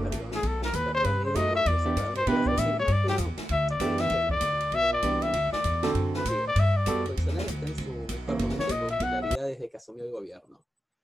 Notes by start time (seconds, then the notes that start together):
Already playing: F#1
0.12 A1, kick, hi-hat pedal, ride
0.32 G#4, snare
0.43 B1 A4, kick, ride
0.62 A#4, snare
0.73 D#2 B4, kick, hi-hat pedal, ride
0.94 C5
1.04 G2 B4, kick, ride
1.25 C5
1.34 F#2 A3 D#4 F#4 D#5, kick, hi-hat pedal, ride
1.55 E5
1.66 E2 D5, kick, ride
1.85 E3 B3 D4 G4
1.96 G2, kick, hi-hat pedal, ride
2.15 C5, ride
2.26 B2 E3 B3 D4 G4 B4, kick, ride
2.46 D5, kick
2.57 A2 E5, kick, hi-hat pedal, ride
2.79 C#5
2.88 G2, kick, ride
2.92 D5
3.07 G4, snare
3.18 E2, kick, hi-hat pedal, ride
3.38 muted upright bass stroke, snare, ride
3.49 D2 E5, kick, ride
3.71 D5
3.80 F#2 E3 B3 D4 G4, kick, hi-hat pedal, ride
3.98 E5, snare, ride
4.10 E2, kick, ride
4.29 D5, kick
4.41 D2, kick, hi-hat pedal, ride
4.60 ride
4.72 B1 E5, kick, ride
4.93 D5
5.02 C2 E3 B3 D4 G4, kick, hi-hat pedal, ride
5.22 E5, ride
5.33 D2, kick, ride
5.52 D5, muted upright bass stroke, snare
5.64 E2, kick, hi-hat pedal, ride
5.83 D3 C4 F#4 A4, snare, ride
5.94 F#2, kick, ride
6.14 B4, snare
6.25 A2 C5, kick, hi-hat pedal, ride
6.48 D5
6.55 G2, kick, ride
6.60 E5
6.76 D5
6.86 F#2 G3 B3 F#4 A4, kick, hi-hat pedal, ride
7.06 ride
7.17 E2, kick, ride
7.28 snare
7.38 snare
7.48 D2, kick, hi-hat pedal, ride
7.67 ride
7.78 C#2, kick, ride
8.09 B1, kick, hi-hat pedal, ride
8.28 E3 A#3 C#4
8.39 F#1, kick, ride
8.49 snare
8.58 C#5, muted upright bass stroke, snare
8.69 A#1 D#5, kick, hi-hat pedal, ride
8.88 E5, ride
9.00 B1 F#5, kick, ride
9.22 E5
9.31 C2, kick, hi-hat pedal, ride